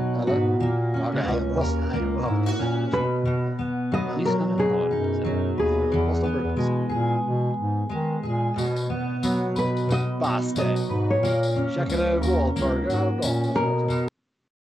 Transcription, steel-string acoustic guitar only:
0.00 0.68 B2 medium
0.00 0.60 F#3 medium
0.00 0.68 B3 soft
0.00 0.68 D#4 soft
0.00 0.26 B4 medium
0.27 0.68 B4 soft
0.60 1.92 A#3 medium
0.94 1.26 C#4 soft
1.28 2.58 C#4 medium
1.61 3.01 A#4 medium
1.93 3.00 A#3 medium
2.26 2.46 E4 medium
2.46 3.00 F#4 soft
2.59 3.00 C#4 medium
2.92 3.24 B2 medium
3.26 4.56 B2 medium
3.59 6.23 B3 medium
3.92 5.23 F#3 medium
4.58 5.99 B2 medium
4.91 5.99 D#4 soft
5.25 5.99 F#3 medium
5.58 6.89 B4 medium
5.92 7.24 E3 medium
6.24 8.89 B3 medium
6.57 7.88 G#3 medium
6.90 8.22 G#4 medium
7.89 8.64 G#3 medium
8.23 8.65 G#4 soft
8.56 9.87 B2 medium
8.89 11.30 B3 medium
9.23 10.55 F#3 medium
9.55 10.88 B4 soft
9.89 11.30 B2 medium
10.22 11.30 D#4 soft
10.55 11.23 F#3 medium
10.89 11.30 B4 soft
11.23 12.55 A#3 medium
11.56 11.88 C#4 medium
11.90 13.21 C#4 medium
12.22 13.63 A#4 medium
12.56 13.63 A#3 medium
12.89 14.09 F#4 medium
13.23 13.64 C#4 medium
13.55 13.87 B2 medium
13.88 14.09 B2 medium

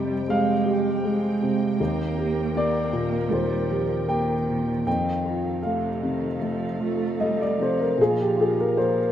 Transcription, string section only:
0.00 4.86 C4 soft
0.00 1.80 G4 soft
0.00 4.87 G5 soft
1.80 4.87 A#4 soft
4.86 9.11 D#4 soft
4.86 7.98 A4 soft
4.86 9.11 F5 soft
7.97 9.11 A#4 soft

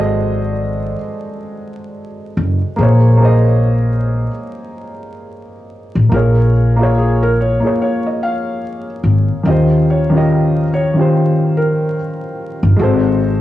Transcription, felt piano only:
6.14 6.96 A#4 medium
6.98 7.19 G#4 medium
7.22 7.37 A#4 medium
7.40 7.77 C#5 medium
7.82 8.05 C#5 medium
8.06 8.20 D#5 medium
8.23 8.85 F5 medium
9.47 9.84 D#5 medium
9.90 10.26 C#5 medium
10.74 10.95 C#5 medium
11.57 12.77 A#4 medium

